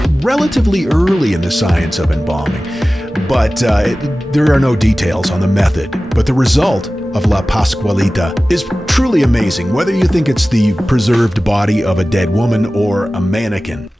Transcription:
<<
  \new Staff \with { instrumentName = "Analog synth pad" } { \time 4/4 \key g \minor \tempo 4 = 173 << { d''1~ | d''1~ | d''1~ | d''1 |
c''1~ | c''1~ | c''1~ | c''1 |
<bes g' d''>1~ | <bes g' d''>1 | } \\ { <bes a'>1~ | <bes a'>1~ | <bes a'>1~ | <bes a'>1~ |
<bes a'>1~ | <bes a'>1~ | <bes a'>1~ | <bes a'>1 |
r1 | r1 | } >> }
  \new DrumStaff \with { instrumentName = "Drums" } \drummode { \time 4/4 <hh bd>8 hh16 hh16 <hh sn>8 <hh bd>8 hh8 <hh bd>16 hh16 <hh sn>8 hh8 | hh8 hh16 <hh bd>16 <hh sn>8 hh16 bd16 hh8 hh16 hh16 <hh sn>16 hh16 hh8 | <hh bd>8 hh16 hh16 <hh sn>8 <hh bd>8 hh8 <hh bd>16 hh16 <hh sn>8 hh8 | hh8 hh16 <hh bd>16 <hh sn>8 hh16 bd16 hh8 hh16 hh16 <hh sn>16 hh16 hh8 |
<hh bd>8 hh16 hh16 <hh sn>8 <hh bd>8 hh8 <hh bd>16 hh16 <hh sn>8 hh8 | hh8 hh16 bd16 <hh sn>8 hh16 bd16 hh8 hh16 hh16 <hh sn>16 hh16 hh8 | bd8 hh16 hh16 <hh sn>8 bd8 hh8 bd16 hh16 <hh sn>8 hh8 | hh8 hh16 <hh bd>16 <hh sn>8 hh16 bd16 hh8 hh16 hh16 <hh sn>16 hh16 hh8 |
sn4 r4 r4 r4 | r4 r4 r4 r4 | }
>>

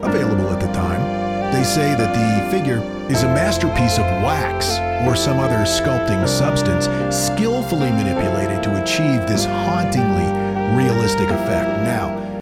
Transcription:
<<
  \new Staff \with { instrumentName = "Violin section" } { \time 4/4 \key c \mixolydian \tempo 4 = 78 d''1 | c''2 a'2 | bes'4 f''2~ f''8 r8 | d''4 bes'2. | }
  \new Staff \with { instrumentName = "Alto saxophone" } { \time 4/4 \key c \mixolydian d'8. f'4 g'16 f'8 f'4 r8 | e'8. f'8. g'8 f'8 e'4. | d'4.~ d'16 r16 c'8 e'4. | f'8. g'8. g'8 bes'8 e'4~ e'16 r16 | }
  \new Staff \with { instrumentName = "Nylon-string guitar" } { \time 4/4 \key c \mixolydian g,4 <c' f' g'>4 <c' f' g'>8 c'8 <c' f' g'>4 | f4 <c' a'>4 <c' a'>8 c'8 <c' e' a'>4 | c4 <bes f' g'>4 <bes g'>8 bes8 <bes g'>4 | g,4 <bes d' g'>4 <bes d' g'>8 bes8 <bes d' g'>4 | }
  \new Staff \with { instrumentName = "Accordion" } { \time 4/4 \key c \mixolydian c'1 | e''1 | r1 | d'1 | }
  \new Staff \with { instrumentName = "Accordion" } { \time 4/4 \key c \mixolydian << { <g, g bes g'>1 | <a a'>1 | <g bes g'>1~ | <g bes g'>1 | } \\ { f1~ | f1~ | f1~ | f1 | } >> }
  \new Staff \with { instrumentName = "Grand piano" } { \time 4/4 \key c \mixolydian <f c' bes'>2 r8 <f c' d'>4. | <f a' e''>2 r8 <f e' g'>4. | <f c' bes'>2 r8 <f c' a'>4. | <f bes g'>2 r8 <f bes g'>4. | }
  \new Staff \with { instrumentName = "Grand piano" } { \clef bass \time 4/4 \key c \mixolydian <g,, g,>1 | <f,, f,>1 | <c, c>1 | <g,, g,>1 | }
>>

